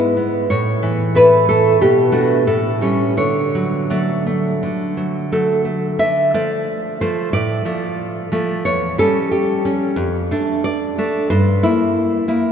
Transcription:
Already playing: G#2 G#3 B3 E4
0.17 B3
0.50 A2 C#5
0.82 E3
1.15 A3 E4 B4
1.49 A3 A4
1.81 B2 G4
2.12 A3 D4 F#4
2.47 A2 A4
2.81 G3 C#4 C#5
3.17 D3 C#5
3.55 F#3
3.90 F#3 A3 D5
4.27 A3
4.63 D3
4.97 F#3
5.32 F#3 A3 A4
5.65 A3
5.99 D3 E5
6.34 F3 A3 D5
7.01 F3 A3 C5
7.33 A2 D5
7.65 F3 A3
8.32 F3 A3
8.65 E2 C#5
8.98 G3 C#4 A4
9.31 G4
9.65 G3 C#4
9.96 F2
10.31 A3 D4
10.64 D5
10.98 A3 D4
11.30 G2 C5
11.63 A#3 E4
12.28 A#3 E4

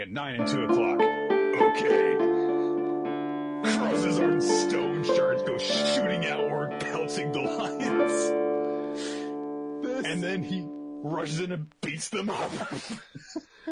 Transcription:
0.39 D2 D4
0.69 F4
0.99 A4
1.29 D3 G4
1.60 A4
1.90 G4
2.19 D2 F4
2.48 D4
2.77 D4
3.05 D3
3.63 A3
3.91 G2 D4
4.21 F4
4.49 A4
4.81 D3
5.09 C5
5.44 G3
5.69 D2 D5
6.06 A4
6.38 A4
6.71 D3
7.44 E4
7.80 D2
7.85 D3
7.89 F4
7.95 A4
7.99 D5

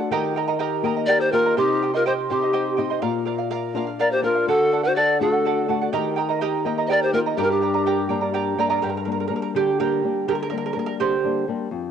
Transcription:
Already playing: A3 D4 F#4
0.00 D5 F#5
0.11 D#3 G4 A#4 D#5 G5 A#5
0.36 A#4 D#5 G5 A#5
0.48 A#4 D#5 A#5
0.59 G4 A#4 D#5 G5 A#5
0.83 A#3 D#4 G4 A#4 D#5 G5 A#5
0.96 A#4 D#5 A#5
1.06 G4 A#4 D5 D#5 G5 A#5
1.20 G4 C5
1.32 A#3 D#4 F4 G4 A#4 D#5 G5 A#5
1.45 A#4 D#5 A#5
1.57 C3 D#4 G4 C5 D#5 G5 C6
1.82 C5 D#5 G5 C6
1.93 F4 A#4 C5 D#5 C6
2.06 G4 C5 D#5 G5 C6
2.30 C4 D#4 G4 C5 D#5 G5 C6
2.42 C5 D#5 C6
2.53 G4 C5 D#5 G5 C6
2.77 C4 D#4 G4 C5 D#5 G5 C6
2.90 C5 D#5 C6
3.02 A#2 A#4 D5 F5
3.25 A#4 D5 F5
3.38 D5 F5
3.50 A#4 D5 F5
3.74 A#3 D4 F4 A#4 D5 F5
3.87 D5 F5
3.99 A#4 D5 F5
4.11 G4 C5
4.23 A#3 D4 F4 A#4 D5 F5
4.35 D5 F5
4.48 D3 F#4 A4 D5 F#5
4.72 A4 D5 F#5
4.83 F#4 C5 D5 F#5
4.96 A4 D5 F#5
5.20 A3 D4 F#4 A4 D5 F#5
5.32 D5 F#5
5.45 A4 D5 F#5
5.68 A3 D4 F#4 A4 D5 F#5
5.81 D5 F#5
5.93 D#3 G4 A#4 D#5 G5 A#5
6.16 A#4 D#5 G5 A#5
6.29 A#4 D#5 A#5
6.41 G4 A#4 D#5 G5 A#5
6.65 A#3 D#4 G4 A#4 D#5 G5 A#5
6.78 A#4 D#5 A#5
6.87 G4 A#4 C5 D#5 G5
6.91 A#4 D5 A#5
7.02 G4 C5
7.13 A#3 D#4 F4 G4 A#4 D#5 G5 A#5
7.26 A#4 D#5 A#5
7.37 G2 D4 G4 A#4 D5 G5 A#5
7.43 G4 A#4
7.51 D4 G4
7.61 A#4 D5 G5 A#5
7.74 A#4 D5 A#5
7.86 G4 A#4 D5 G5 A#5
8.09 G3 A#3 D4 A#4 D5 G5 A#5
8.21 A#4 D5 A#5
8.34 G4 A#4 D5 G5 A#5
8.58 G3 A#3 D4 A#4 D5 G5 A#5
8.70 A#4 D5 A#5
8.82 G2 G4 A#4
8.90 A#4
8.97 A#4
9.05 G3 A#3 D4 A#4
9.12 A#4
9.20 A#4
9.28 G3 A#3 D4 A#4
9.36 A#4
9.42 A#4
9.55 D3 G4 D5
9.80 G3 A#3 D4 G4 A#4
10.04 G3 A#3 D4
10.28 D3 G4 A#4
10.35 A#4
10.43 A#4
10.50 G3 A#3 D4 A#4
10.58 A#4
10.66 A#4
10.73 G3 A#3 D4 A#4
10.79 A#4
10.86 A#4
11.00 D3 G4 C5
11.24 G3 A#3 D4
11.48 G3 A#3 D4
11.71 F2

